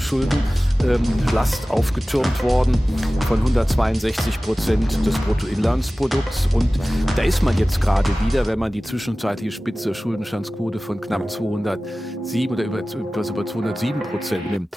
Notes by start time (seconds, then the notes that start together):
Already playing: G#3 C4 F4 G#4
0.07 open hi-hat, ride, shaker
0.22 F1, snare, closed hi-hat, shaker
0.31 kick, snare, clap, closed hi-hat, ride, shaker
0.46 F1, shaker
0.56 snare, open hi-hat, ride, shaker
0.70 closed hi-hat, shaker
0.80 F1 C5, kick, closed hi-hat, ride, shaker
0.95 snare, closed hi-hat, shaker
1.04 open hi-hat, ride, shaker
1.19 F1, snare, shaker
1.28 kick, snare, clap, closed hi-hat, ride, shaker
1.43 G1, closed hi-hat, ride, shaker
1.53 cross-stick, open hi-hat, ride, shaker
1.67 snare, shaker
1.77 kick, closed hi-hat, ride, shaker
1.91 snare, shaker
2.01 open hi-hat, ride, shaker
2.16 snare, closed hi-hat, shaker
2.25 kick, snare, clap, closed hi-hat, ride, shaker
2.40 cross-stick, snare, shaker
2.49 F1, snare, open hi-hat, ride, shaker
2.64 closed hi-hat, shaker
2.74 kick, closed hi-hat, ride, shaker
2.88 F1, closed hi-hat, ride, shaker
2.98 open hi-hat, ride, shaker
3.13 shaker
3.21 kick, snare, clap, closed hi-hat, ride, shaker
3.36 F1, closed hi-hat, shaker
3.46 open hi-hat, ride, shaker
3.61 D#1, shaker
3.70 kick, closed hi-hat, ride, shaker
3.85 snare, shaker
3.94 open hi-hat, ride, shaker
4.09 snare, closed hi-hat, shaker
4.18 kick, snare, clap, closed hi-hat, ride, shaker
4.34 shaker
4.43 snare, open hi-hat, ride, shaker
4.57 G#1, closed hi-hat, shaker
4.67 F1 G4, kick, closed hi-hat, ride, shaker
4.82 snare, closed hi-hat, shaker
4.91 open hi-hat, ride, shaker
5.06 F1, snare, shaker
5.15 kick, snare, clap, closed hi-hat, ride, shaker
5.30 G1, closed hi-hat, ride, shaker
5.40 open hi-hat, ride, shaker
5.54 snare, shaker
5.64 kick, closed hi-hat, ride, shaker
5.79 snare, shaker
5.88 open hi-hat, ride, shaker
6.03 snare, closed hi-hat, shaker
6.12 kick, snare, clap, closed hi-hat, ride, shaker
6.27 cross-stick, snare, shaker
6.36 F1, snare, open hi-hat, ride, shaker
6.51 closed hi-hat, shaker
6.61 kick, closed hi-hat, ride, shaker
6.75 F1, closed hi-hat, ride, shaker
6.85 open hi-hat, ride, shaker
7.00 shaker
7.09 kick, snare, clap, closed hi-hat, ride, shaker
7.24 F1, closed hi-hat, shaker
7.33 cross-stick, snare, open hi-hat, ride, shaker
7.41 snare, ride
7.48 F2, snare, ride, shaker
7.53 snare, ride
7.57 F1, kick, closed hi-hat, ride, shaker
7.72 F1, snare, closed hi-hat, ride, shaker
7.82 open hi-hat, ride, shaker
7.96 cross-stick, closed hi-hat, ride, shaker
8.05 kick, snare, clap, closed hi-hat, ride, shaker
8.20 D#1, closed hi-hat, ride, shaker
8.30 open hi-hat, ride, shaker
8.45 closed hi-hat, shaker
8.54 G#3 C4 F4 C5, ride, downlifter
8.69 snare
8.78 ride
8.83 C5
8.93 snare
9.03 ride
9.17 ride
9.27 cross-stick, ride
9.41 snare
9.51 ride
9.66 snare
9.75 G#3 C4 F4, ride
9.90 snare
9.99 ride
10.14 cross-stick, snare
10.23 G#5, ride
10.48 ride
10.62 ride
10.72 ride
10.96 ride
11.20 G#3 C4 F4, cross-stick, ride
11.44 ride
11.59 snare
11.69 ride
11.83 snare
11.93 ride
12.17 snare, ride
12.41 ride, riser
12.56 snare
12.66 ride
12.80 snare
12.90 ride
13.04 ride
13.14 cross-stick, ride
13.29 snare
13.38 ride
13.53 snare
13.62 G#3 C4 F4, ride
13.77 snare
13.87 ride
14.01 cross-stick, snare
14.11 ride
14.35 ride
14.50 ride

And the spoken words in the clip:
Schuldenlast ähm, aufgetürmt ja. worden von 162 Prozent des Bruttoinlandsprodukts. Mhm. Und da ist man jetzt gerade wieder, wenn man die zwischenzeitliche Spitze Schuldenstandsquote von knapp mhm. 207 oder über, etwas über 207 Prozent nimmt.